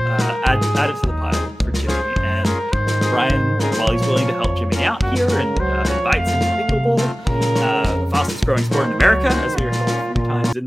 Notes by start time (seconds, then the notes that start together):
Already playing: A#2 C5
0.18 A#3 D#4 F#4 A#4, snare
0.46 G#2 G#4, kick
0.61 snare
0.75 C4 D#4 G#4, snare
1.04 D#2 D#4, kick
1.32 C4 D#4 G#4, snare
1.60 C#2, kick
1.74 snare
1.87 C#4 F4 G#4 C5, snare
2.16 F#2, kick
2.44 C#4 F4 G#4 A#4, snare
2.72 G#2 D#3 C5, kick
2.87 snare
3.01 C4 D#4 G#4, snare
3.30 G#2, kick
3.58 C#3 C4 D#4 G#4 A#4, snare
3.72 D#3 C5, snare
3.84 A#2 F3 C#5, kick
4.02 snare
4.16 A#3 C#4 F4, snare
4.44 F2, kick
4.72 A#3 C#4 F4, snare
5.01 F#2 A#2 F#4, kick
5.15 snare
5.28 C#3 A#3 C#4 F#4, snare
5.34 A#4
5.56 C#2 F#3 C5, kick
5.85 F3 A#3 C#4 F#4 C#5, snare
6.13 F2 A3, kick
6.17 F5
6.27 snare
6.41 A3 C4 F4, snare
6.69 C3, kick
6.97 A3 C4 F4, snare
7.27 A#2 C#3 A#4, kick
7.41 snare
7.54 A#3 C#4 F4, snare
7.85 F2, kick, snare
8.12 A#3 C#4 F4, snare
8.28 snare
8.42 A#2, kick
8.57 snare
8.71 D#3 A#3 C#4 F#4 C5, snare
8.99 C#2 F#3 C#5, kick, snare
9.27 D#3 A#3 C#4 C5, snare
9.31 F#4
9.56 A#2 F4, kick
9.72 snare
9.87 A#3 C#4 F4, snare
10.14 A#2 F4, kick
10.44 A#3 C#4 F4, snare